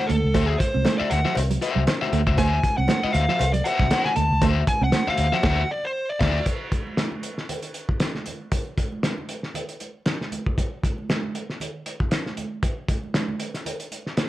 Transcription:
0.07 fingered electric bass D2, clean electric guitar A3, lead electric guitar A4, closed hi-hat, muted conga, high conga, low conga
0.24 fingered electric bass C#2
0.34 fingered electric bass D2, clean electric guitar A3, overdriven electric guitar F#4 C5 E5, kick, closed hi-hat, cowbell, muted conga
0.47 lead electric guitar G#4
0.58 lead electric guitar C5, muted clean electric guitar stroke, kick, closed hi-hat, high conga
0.74 fingered electric bass C2, clean electric guitar C4, high conga
0.85 clean electric guitar A3, snare, closed hi-hat, cowbell, muted conga, high conga
0.98 overdriven electric guitar F#4 C5 E5, lead electric guitar D5, muted fingered electric bass stroke, high conga
1.10 fingered electric bass D2, lead electric guitar F#5, muted clean electric guitar stroke, closed hi-hat, muted conga
1.25 clean electric guitar F3, overdriven electric guitar F#4 C5 E5, snare
1.35 fingered electric bass C2, closed hi-hat, cowbell, low conga
1.51 clean electric guitar F#3, closed hi-hat
1.62 overdriven electric guitar F#4 C5 E5, muted clean electric guitar stroke, closed hi-hat, muted conga
1.75 fingered electric bass C2, clean electric guitar F#3
1.87 snare, closed hi-hat, cowbell
2.02 overdriven electric guitar F#4 C5 E5, snare, high conga
2.13 fingered electric bass D2, clean electric guitar A3, closed hi-hat, muted conga, high conga, low conga
2.27 fingered electric bass C#2, overdriven electric guitar F#4 C5 E5, kick
2.38 fingered electric bass D2, clean electric guitar A3, overdriven electric guitar F#4 C5 E5, lead electric guitar G#5, kick, closed hi-hat, cowbell
2.63 muted clean electric guitar stroke, kick, closed hi-hat, muted conga, high conga
2.77 fingered electric bass C2, clean electric guitar C4, lead electric guitar F#5, high conga
2.88 clean electric guitar A3, snare, closed hi-hat, cowbell, high conga
3.02 overdriven electric guitar F#4 C5 E5, muted fingered electric bass stroke, high conga
3.12 fingered electric bass D2, lead electric guitar F5, muted clean electric guitar stroke, closed hi-hat, muted conga
3.29 clean electric guitar F3, overdriven electric guitar F#4 C5 E5, snare
3.39 fingered electric bass C2, closed hi-hat, cowbell, low conga
3.53 clean electric guitar F#3, lead electric guitar D5, closed hi-hat
3.64 overdriven electric guitar F#4 C5 E5, lead electric guitar F#5, muted clean electric guitar stroke, closed hi-hat
3.79 fingered electric bass C2, clean electric guitar F#3, kick, snare
3.90 overdriven electric guitar F#4 C5 F#5, snare, closed hi-hat, cowbell, muted conga
4.05 lead electric guitar G#5, snare, high conga
4.16 fingered electric bass D2, clean electric guitar A3, lead electric guitar A5, closed hi-hat, muted conga, high conga, low conga
4.31 fingered electric bass C#2
4.42 fingered electric bass D2, clean electric guitar A3, overdriven electric guitar F#4 C5 E5, kick, closed hi-hat, cowbell, muted conga
4.67 lead electric guitar G#5, muted clean electric guitar stroke, kick, closed hi-hat, muted conga, high conga
4.81 fingered electric bass C2, clean electric guitar C4, lead electric guitar F#5, high conga
4.92 clean electric guitar A3, snare, closed hi-hat, cowbell, muted conga, high conga
5.07 overdriven electric guitar F#4 C5 E5, lead electric guitar F5, muted fingered electric bass stroke, high conga, low conga
5.18 fingered electric bass D2, muted clean electric guitar stroke, closed hi-hat
5.32 clean electric guitar F3, overdriven electric guitar F#4 C5 E5, lead electric guitar F#5, snare
5.43 fingered electric bass D2, overdriven electric guitar F#4 C5 E5, kick, snare, crash
5.71 lead electric guitar D5
5.85 lead electric guitar C5
6.09 lead electric guitar D5
6.20 fingered electric bass D2, overdriven electric guitar F#4 C5 E5, kick, snare, crash
6.46 kick, closed hi-hat
6.72 kick, closed hi-hat, muted conga, high conga
6.87 high conga
6.97 snare, closed hi-hat, muted conga, high conga
7.12 high conga
7.23 closed hi-hat, muted conga
7.38 snare
7.49 closed hi-hat, muted conga, low conga
7.62 closed hi-hat
7.74 closed hi-hat
7.89 kick
8.00 snare, closed hi-hat
8.15 snare, high conga
8.26 closed hi-hat, high conga, low conga
8.52 kick, closed hi-hat
8.78 kick, closed hi-hat, high conga
8.92 high conga
9.03 snare, closed hi-hat, muted conga, high conga
9.18 high conga
9.29 closed hi-hat
9.43 snare
9.54 closed hi-hat, muted conga, low conga
9.69 closed hi-hat
9.80 closed hi-hat, muted conga
10.06 snare, closed hi-hat, muted conga
10.21 snare, high conga
10.32 closed hi-hat, muted conga, high conga, low conga
10.46 kick
10.58 kick, closed hi-hat, muted conga
10.84 kick, closed hi-hat, muted conga, high conga
10.98 high conga
11.09 snare, closed hi-hat, muted conga, high conga
11.23 high conga
11.35 closed hi-hat, muted conga
11.50 snare
11.60 closed hi-hat, muted conga, low conga
11.86 closed hi-hat, muted conga
12.00 kick
12.11 snare, closed hi-hat
12.26 snare, high conga
12.37 closed hi-hat, muted conga, high conga, low conga
12.63 kick, closed hi-hat
12.88 kick, closed hi-hat, muted conga, high conga
13.04 high conga
13.14 snare, closed hi-hat, muted conga, high conga
13.28 high conga, low conga
13.40 closed hi-hat, muted conga
13.54 snare, closed hi-hat
13.66 closed hi-hat, muted conga, low conga
13.80 closed hi-hat
13.92 closed hi-hat, muted conga
14.06 snare
14.17 snare, closed hi-hat, muted conga

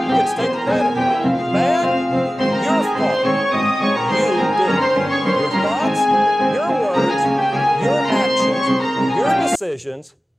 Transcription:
Already playing: violin section F5
0.09 double bass section E1, harpsichord E2, cello section E2, viola section C4, trumpet G4, violin section G5
0.23 harpsichord G4, trumpet G#4, violin section G#5
0.38 double bass section E1, harpsichord E2 C5, cello section E2, viola section C4, trumpet C5, violin section C6
0.52 harpsichord A#4, trumpet A#4, violin section A#5
0.66 double bass section E1, harpsichord E2 C5, cello section E2, viola section C4, trumpet G#4, violin section G#5
0.81 harpsichord A#4
0.95 double bass section E1, harpsichord E2 G4, cello section E2, viola section C4, trumpet G4, violin section G5
1.09 trumpet E4, harpsichord A#4, violin section E5
1.24 double bass section F1, cello section F2, harpsichord F2, viola section C4, trumpet F4, violin section F5
1.38 harpsichord G#4
1.53 double bass section F1, cello section F2, harpsichord F2 C5, viola section C4
1.67 harpsichord A#4
1.82 double bass section F1, cello section F2, harpsichord F2 C5, viola section C4
1.97 harpsichord G#4
2.11 double bass section F1, cello section F2, harpsichord F2 C4, viola section C4
2.25 harpsichord G#4
2.39 double bass section G#1, cello section G#2, harpsichord G#2, viola section C4, trumpet C5, violin section C6
2.52 harpsichord C4, trumpet A#4, violin section A#5
2.67 double bass section G#1, harpsichord G#2 G#4, cello section G#2, viola section C4
2.82 harpsichord G4, trumpet G#4, violin section G#5
2.95 double bass section G#1, harpsichord G#2 G#4, cello section G#2, viola section C4, trumpet C5, violin section C6
3.09 harpsichord D#4
3.23 double bass section G#1, harpsichord G#2 C4, cello section G#2, viola section C4, trumpet C#5, violin section C#6
3.37 harpsichord D#4
3.52 double bass section G#1, harpsichord G#2, cello section G#2, viola section C4, trumpet D#5, violin section D#6
3.66 harpsichord C4
3.81 double bass section G#1, harpsichord G#2 G#4, cello section G#2, viola section C4, trumpet C#5, violin section C#6
3.95 harpsichord G4, trumpet A#4, violin section A#5
4.09 double bass section G#1, harpsichord G#2 G#4, cello section G#2, viola section C4, trumpet C5, violin section C6
4.24 harpsichord D#4, trumpet G#4, violin section G#5
4.36 double bass section G#1, harpsichord G#2 C4, cello section G#2, viola section C4, violin section A#5
4.40 trumpet A#4
4.49 harpsichord D#4, violin section G#5
4.54 trumpet G#4, violin section G#5
4.64 double bass section G1, viola section C#4, trumpet A#4, violin section A#5
4.68 harpsichord G2, cello section G2
4.79 harpsichord C#4, trumpet C5, violin section C6
4.95 double bass section G1, harpsichord G2 A#4, cello section G2, viola section C#4
5.09 harpsichord G#4, trumpet C#5, violin section C#6
5.23 double bass section G1, cello section G2, harpsichord G2 A#4, viola section C#4, trumpet C5, violin section C6
5.40 harpsichord D#4
5.52 double bass section G1, harpsichord G2 C#4, cello section G2, viola section C#4, trumpet A#4, violin section A#5
5.68 harpsichord D#4
5.81 double bass section G#1, harpsichord G#2, cello section G#2, viola section C4, trumpet G#4, violin section G#5
5.96 harpsichord C4
6.09 double bass section G#1, cello section G#2, harpsichord G#2 C5, viola section C4
6.25 harpsichord A#4
6.38 double bass section G#1, cello section G#2, harpsichord G#2 C5, viola section C4
6.53 harpsichord D#4
6.67 double bass section G#1, cello section G#2, harpsichord G#2 C4, viola section C4
6.82 harpsichord D#4
6.93 double bass section C#2, cello section C#3, harpsichord C#3, viola section A#3, trumpet A#4, violin section A#5
7.08 harpsichord F4, trumpet G#4, violin section G#5
7.24 double bass section C#2, harpsichord C#3 C#5, cello section C#3, viola section A#3
7.37 trumpet G4, harpsichord C5, violin section G5
7.51 double bass section C#2, cello section C#3, harpsichord C#3 C#5, viola section A#3, trumpet G#4, violin section G#5
7.68 harpsichord A#4
7.79 double bass section C#2, cello section C#3, harpsichord C#3 F4, viola section A#3, trumpet A#4, violin section A#5
7.96 harpsichord A#4
8.08 double bass section C2, cello section C3, harpsichord C3, viola section G#3, trumpet C5, violin section C6
8.24 harpsichord D#4
8.38 double bass section C2, cello section C3, harpsichord C3 G#4, viola section G#3
8.51 harpsichord G4, trumpet C#5, violin section C#6
8.65 double bass section C2, cello section C3, harpsichord C3 G#4, viola section G#3, trumpet C5, violin section C6
8.79 harpsichord D#4, trumpet A#4, violin section A#5
8.95 double bass section C2, cello section C3, harpsichord C3 G#3, viola section G#3
9.08 trumpet G#4, harpsichord G#4, violin section G#5
9.21 double bass section A#1, cello section A#2, harpsichord A#2, viola section C#4, trumpet G4, violin section G5
9.37 harpsichord C#4, trumpet F4, violin section F5
9.52 double bass section A#1, viola section C#4

